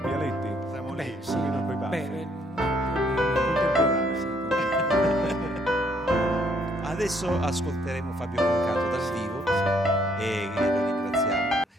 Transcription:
\new Staff \with { instrumentName = "Grand piano" } { \time 6/8 \key c \major \tempo 4. = 52 << { <g, g c' e' c''>4. <g, g b d'>4. | a'8 g'16 b'16 c''16 d''16 e''4 c''16 e''16 | d''4 b'8 c''4. | r4. d''8 c''4 |
b'16 d''16 e''4 d''8. e''16 f''16 g''16 | } \\ { r2. | c,4. <g c' e'>4. | <b,, g d' g'>4. <a,, c' f' a'>4. | f,4. <c' f' a'>4. |
g,4. <b d' g'>4. | } >> }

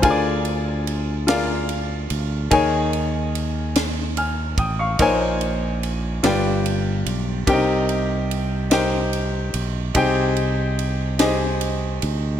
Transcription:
<<
  \new Staff \with { instrumentName = "Grand piano" } { \time 6/8 \key aes \major \tempo 4. = 48 << { r2. | r2 <aes'' f'''>8 <g'' ees'''>16 <f'' des'''>16~ | <f'' des'''>16 r2 r8. | r2. |
r2. | } \\ { <f' aes' bes' c'' d'' aes''>4 r8 <f' aes' bes' d'' f''>4 r8 | <ees' aes' bes' des'' aes''>4 r2 | <ees' bes' c'' des'' aes''>4 r8 <f' g' b' d'' g''>4 r8 | <d' ees' g' bes' c'' g''>4 r8 <ees' g' bes' c'' g''>4 r8 |
<ees' g' aes' c'' g''>4 r8 <ees' g' aes' c'' ees''>4 r8 | } >> }
  \new Staff \with { instrumentName = "Grand piano" } { \clef bass \time 6/8 \key aes \major d4. r4. | ees4. r4. | bes,4. g,4. | c4. r4. |
c4. r4. | }
  \new Staff \with { instrumentName = "Fingered electric bass" } { \clef bass \time 6/8 \key aes \major d,2~ d,8 d,8 | ees,2~ ees,8 a,,8 | bes,,4. g,,4 b,,8 | c,2~ c,8 ces,8 |
c,2~ c,8 d,8 | }
  \new DrumStaff \with { instrumentName = "Drums" } \drummode { \time 6/8 <bd cymr>8 cymr8 cymr8 <cymr sn>8 cymr8 cymr8 | <bd cymr>8 cymr8 cymr8 <cymr sn>8 cymr8 <bd cymr>8 | <bd cymr>8 cymr8 cymr8 <cymr sn>8 cymr8 cymr8 | <bd cymr>8 cymr8 cymr8 <cymr sn>8 cymr8 cymr8 |
<bd cymr>8 cymr8 cymr8 <cymr sn>8 cymr8 cymr8 | }
>>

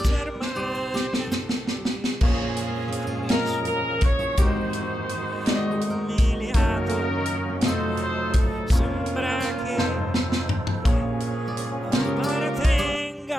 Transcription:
<<
  \new Staff \with { instrumentName = "Alto saxophone" } { \time 6/8 \key bes \minor \tempo 4. = 56 bes'8 c''4 a'4 r8 | r2. | r2. | r2. |
r2. | r2. | }
  \new Staff \with { instrumentName = "Horn section" } { \time 6/8 \key bes \minor << { r2. | aes'4. bes'8 bes'8 des''8 | c''2~ c''8 r8 | bes'4. c''8 c''8 a'8 |
f'2~ f'8 r8 | aes'4. bes'8 bes'8 des''8 | } \\ { r2. | <des' f'>4. r4. | <ees' ges'>2~ <ees' ges'>8 r8 | <des' ees'>4. <ees' a'>4. |
<bes des'>2~ <bes des'>8 r8 | <des' f'>4. f'4. | } >> }
  \new Staff \with { instrumentName = "Grand piano" } { \time 6/8 \key bes \minor r2. | <bes f' aes' des''>4 r8 <bes f' aes' ees''>4 r8 | <aes ees' ges' bes' c''>4 r8 <aes ees' ges' d'' ees''>4 r8 | <bes ees' ges' des''>4 r8 <a f' ges' ees''>4 r8 |
<bes des' f' des''>4 r8 <ges ees' f' a' c''>4 r8 | <bes f' aes' des''>4 r8 <ces' f' aes' c'' des''>4 r8 | }
  \new Staff \with { instrumentName = "Grand piano" } { \clef bass \time 6/8 \key bes \minor r2. | <bes,, bes,>2. | <aes,, aes,>2. | <ges,, ges,>4. <f,, f,>4. |
<f,, f,>4. <f,, f,>4. | <bes,, bes,>4. <des, des>4. | }
  \new Staff \with { instrumentName = "Tonewheel organ" } { \time 6/8 \key bes \minor r2. | <f bes des' aes'>2. | <ees aes c' ges'>2. | <ges, ees bes des' ges'>4. <f ges a ees' f'>4. |
<f bes des' a' bes'>4. <f ees' a' c''>4. | <f bes c' des' aes'>4. <f ces' des' aes'>4. | }
  \new DrumStaff \with { instrumentName = "Drums" } \drummode { \time 6/8 <cymc bd sn>8 sn8. sn16 sn16 sn16 sn16 sn16 sn16 sn16 | <cymc bd>8 hh8 hh8 <hh sn>8 hh8 <hh bd>8 | <hh bd>8 hh8 hh8 <hh sn>8 hh8 <hh bd>8 | <hh bd>8 hh8 hh8 <hh sn>8 hh8 <hh bd>8 |
<hh bd>8 hh8 <hh sn>8 sn8 sn16 sn16 tomfh16 tomfh16 | <hh bd>8 hh8 hh8 <hh sn>8 hh8 <hh bd>8 | }
>>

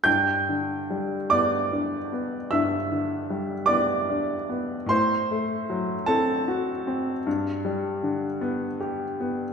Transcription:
<<
  \new Staff \with { instrumentName = "Upright piano" } { \time 12/8 \key g \major \tempo 4. = 51 <g'' g'''>4. <d'' d'''>4. <e'' e'''>4. <d'' d'''>4. | <c'' c'''>4. <a' a''>1~ <a' a''>8 | }
  \new Staff \with { instrumentName = "Upright piano" } { \time 12/8 \key g \major g,8 d8 g8 b8 d'8 b8 g,8 d8 g8 b8 d'8 b8 | a,8 a8 fis8 c'8 fis'8 c'8 g,8 g8 d8 b8 g'8 b8 | }
>>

